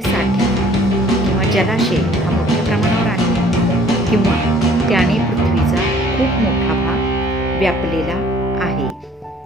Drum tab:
CC |--------|--------|--------|--------|
HH |o-o-o-o-|o-o-o-o-|o-o-o-o-|o-o-----|
SD |--o---o-|--o---o-|--o---o-|--o-o---|
T2 |--------|--------|--------|------o-|
FT |--------|--------|--------|-------o|
BD |o--oo--o|o--oo--o|o--oo--o|o--oo---|

CC |x-------|--------|
HH |--------|--------|
SD |--------|--------|
T2 |--------|--------|
FT |--------|--------|
BD |o-------|--------|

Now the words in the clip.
साठे किंवा जलाशय हा मोठ्या प्रमाणावर आहे किंवा त्याने पृथ्वीचा खूप मोठा भाग व्यापलेला आहे.